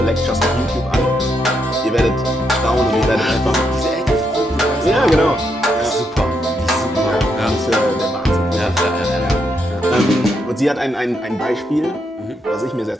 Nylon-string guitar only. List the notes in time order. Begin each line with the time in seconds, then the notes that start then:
Already playing: C5
0.44 D5
0.97 C5
1.47 B4
2.76 E4
2.93 A4
3.03 G4
3.46 G4
3.57 E4
6.96 E4
7.13 A4
7.23 G4
7.51 G4
11.14 E4
11.30 A4
11.41 G4
11.84 G4
11.94 E4